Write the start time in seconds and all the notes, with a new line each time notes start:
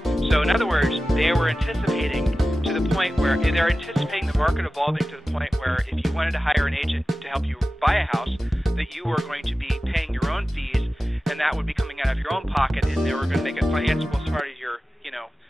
0.05 A#1 C3 A#3 D4 F4 A4 C5, closed hi-hat
0.18 F1, closed hi-hat
0.30 A#1, kick, closed hi-hat, cowbell
0.44 A#3 D4 F4 A4 C5, closed hi-hat
0.57 closed hi-hat
0.70 C2, closed hi-hat
0.82 A#3 D4 F4 A4 C5, snare, cowbell
0.97 closed hi-hat
1.09 A#1 A#3 D4 F4 A4 C5, kick, closed hi-hat
1.22 closed hi-hat
1.35 A#2, kick, closed hi-hat, cowbell
1.49 closed hi-hat
1.61 kick, closed hi-hat
1.74 A#1, closed hi-hat
1.87 A#3 D4 F4 A4 C5, snare, cowbell
2.01 C2, closed hi-hat
2.13 G1 A#3 D4 F4 A4 C5, closed hi-hat
2.26 A1, kick, closed hi-hat
2.39 D2 C3 F3 A3 D4 E4 F4 C5 E5, kick, closed hi-hat, cowbell
2.53 closed hi-hat
2.65 A3 D4 E4 F4 G4, closed hi-hat
2.79 A1, closed hi-hat
2.91 snare, cowbell
3.05 F4 C5, closed hi-hat
3.18 D2 A3 D4 E4 F4 C5, kick, open hi-hat
3.31 closed hi-hat
3.44 D2, kick, closed hi-hat, cowbell
3.57 closed hi-hat
3.70 kick, closed hi-hat
3.83 closed hi-hat
3.96 D3 C5 A5, snare, cowbell
4.10 G5, closed hi-hat
4.22 D2, open hi-hat
4.35 A#1 A4 F5, kick, closed hi-hat
4.48 D#2, kick, closed hi-hat, cowbell
4.74 closed hi-hat
4.87 D#3
5.00 snare, closed hi-hat, cowbell
5.27 D#2, closed hi-hat
5.53 kick, closed hi-hat, cowbell
5.66 F2
5.79 kick, closed hi-hat
5.92 D#2
6.05 D2, snare, closed hi-hat, cowbell
6.31 A#1, closed hi-hat
6.57 D#2, kick, closed hi-hat, cowbell
6.83 D#2, closed hi-hat
7.09 snare, closed hi-hat, cowbell
7.35 D2, closed hi-hat
7.61 kick, closed hi-hat, cowbell
7.87 D2, kick, closed hi-hat
8.13 snare, closed hi-hat, cowbell
8.27 C2
8.39 A#1, closed hi-hat
8.52 F1, kick
8.66 A#1, kick, closed hi-hat, cowbell
8.92 closed hi-hat
9.05 A#2
9.18 snare, closed hi-hat, cowbell
9.44 A#1, closed hi-hat
9.70 kick, closed hi-hat, cowbell
9.83 C2
9.96 kick, closed hi-hat
10.09 A#1
10.22 A1, snare, closed hi-hat, cowbell
10.48 F1, closed hi-hat
10.74 A#1, kick, closed hi-hat, cowbell
11.00 A#1, closed hi-hat
11.26 snare, closed hi-hat, cowbell
11.52 A1, closed hi-hat
11.78 kick, closed hi-hat, cowbell
12.05 A1, kick, closed hi-hat
12.30 high tom, cowbell
12.44 G1
12.57 F1, mid tom
12.70 A#1, floor tom
12.82 D#2 D#3 G3 F4, kick, crash, cowbell
12.96 A#3 D#4 F4 G4 D5, closed hi-hat
13.09 closed hi-hat
13.22 F2, closed hi-hat
13.34 A#3 D#4 F4 G4 D5, snare, cowbell
13.49 closed hi-hat
13.61 D#2 A#3 D#4 F4 G4 D5, kick, closed hi-hat
13.75 closed hi-hat
13.87 D#3, kick, closed hi-hat, cowbell
14.01 closed hi-hat
14.14 kick, closed hi-hat
14.27 D#2, closed hi-hat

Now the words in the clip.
So in other words, they were anticipating to the point where they're anticipating the market evolving to the point where if you wanted to hire an agent to help you buy a house, that you were going to be paying your own fees, and that would be coming out of your own pocket, and they were going to make it financeable as part of your you know